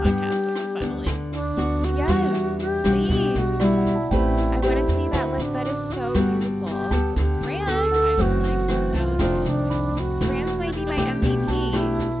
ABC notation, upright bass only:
X:1
M:4/4
L:1/8
Q:1/4=118
K:G
V:1 name="Upright bass" clef=bass
G,, z2 D,, D,,2 D,,2 | [K:Em] E,,3 B,,, B,,, B,,,3 | A,,,3 E,, D,, A,,,3 | G,,,3 D,, D,, D,,3 |
F,,,3 C,, =F,,, C,,3 | E,,,3 B,,, B,,, B,,,3 |]